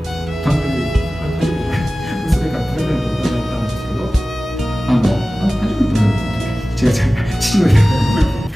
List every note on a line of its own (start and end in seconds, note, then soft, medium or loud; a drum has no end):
0.00 0.91 E2 medium
0.00 2.27 E3 medium
0.00 2.28 E3 medium
0.00 2.32 E3 medium
0.00 0.91 B3 soft
0.00 1.40 D#4 medium
0.00 1.40 G#4 medium
0.00 2.27 G#4 medium
0.00 0.94 B4 medium
0.00 1.36 B4 soft
0.04 0.27 F#5 medium
0.04 closed hi-hat medium
0.29 1.38 E5 medium
0.50 closed hi-hat medium
0.94 1.83 E2 medium
0.94 2.28 G#4 soft
0.94 1.41 B4 medium
0.94 kick medium
0.94 closed hi-hat medium
1.40 2.29 B3 soft
1.40 2.77 D#4 soft
1.40 2.42 G#4 soft
1.40 3.25 B4 medium
1.40 2.35 G#5 medium
1.40 snare medium
1.40 closed hi-hat medium
1.87 closed hi-hat medium
2.30 4.56 B1 medium
2.30 5.91 B3 medium
2.30 5.91 D#4 medium
2.30 5.91 A#4 medium
2.30 2.78 F#5 medium
2.30 kick loud
2.30 closed hi-hat medium
2.77 4.55 F#3 soft
2.77 3.23 D#4 medium
2.77 4.11 D#5 medium
2.77 closed hi-hat medium
3.23 5.01 D#4 soft
3.23 5.04 D#4 soft
3.23 5.05 F#4 medium
3.23 4.59 A#4 medium
3.23 snare loud
3.23 closed hi-hat medium
3.69 closed hi-hat medium
4.14 5.92 F#4 medium
4.14 4.56 D#5 medium
4.14 kick medium
4.14 closed hi-hat medium
4.58 5.02 B1 medium
4.58 5.92 A#3 soft
4.58 5.06 A#4 medium
4.58 5.01 D#5 medium
4.58 closed hi-hat medium
5.03 5.47 A#1 medium
5.03 5.93 F#3 soft
5.03 6.05 D#4 soft
5.03 6.44 F#4 medium
5.03 6.44 A#4 medium
5.03 5.51 F#5 medium
5.03 snare medium
5.03 closed hi-hat medium
5.49 5.93 G#1 medium
5.49 5.94 D#5 medium
5.49 closed hi-hat medium
5.94 6.59 A#1 loud
5.94 8.47 A#2 medium
5.94 8.47 A#3 medium
5.94 8.47 E4 medium
5.94 7.73 G#4 medium
5.94 6.82 E5 medium
5.94 closed hi-hat medium
6.18 closed hi-hat soft
6.40 8.17 E4 medium
6.40 6.85 E4 medium
6.40 closed hi-hat medium
6.63 8.17 A#1 medium
6.86 8.47 C#4 medium
6.86 8.47 E4 medium
6.86 8.21 F#4 medium
6.86 8.20 C#5 medium
6.86 snare medium
6.86 closed hi-hat medium
7.30 7.73 F#5 medium
7.30 closed hi-hat medium
7.75 8.47 A#4 medium
7.75 8.47 A#5 loud
7.75 closed hi-hat medium
8.20 8.47 A#1 medium
8.20 8.47 F#4 medium
8.20 8.47 C#5 medium
8.20 kick medium
8.20 closed hi-hat medium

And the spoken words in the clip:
誕生日誕生日じゃない娘からプレゼントをいただいたんですけどあのあ誕生日プレゼントだったっけ？違う違う父の日